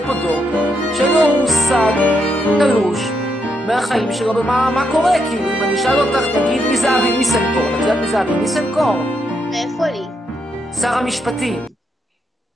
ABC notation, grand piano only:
X:1
M:3/4
L:1/8
Q:1/4=124
K:Eb
V:1 name="Grand piano"
D,,2 [A,F=B]2 [A,FB]2 | E,,2 [G,EB]2 [A,,A,EA]2 | B,,2 [B,EG]2 [B,,B,DF]2 | E,,2 [B,EG]2 [B,EG]2 |
D,,2 [=B,FA]2 [B,FA]2 | E,,2 [B,EG]2 [A,,F,CF]2 | B,,2 [F,DF]2 [F,DF]2 | E,, B,, [G,B,E] G, B,,, [B,F] |]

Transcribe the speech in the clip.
פה דור, שאין לו מושג קלוש מהחיים שלו במה מה קורה, כאילו, אם אני אשאל אותך, נגיד, מי זה אבי ניסנקורן? את יודעת מי זה אבי ניסנקורן? מאיפה לי? שר המשפטים.